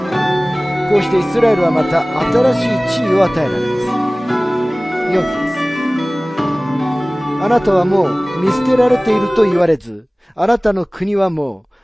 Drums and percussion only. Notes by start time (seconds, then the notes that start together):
0.12 frame drum
1.16 frame drum
1.79 frame drum
2.20 frame drum
3.25 frame drum
3.87 frame drum
4.30 frame drum
4.50 frame drum
4.71 frame drum
5.34 frame drum
5.96 frame drum
6.38 frame drum
7.43 frame drum
7.85 frame drum
8.26 frame drum
8.47 frame drum
9.52 frame drum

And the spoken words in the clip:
こうしてイスラエルはまた新しい地位を与えられます。四節。あなたはもう見捨てられていると言われず、あなたの国はもう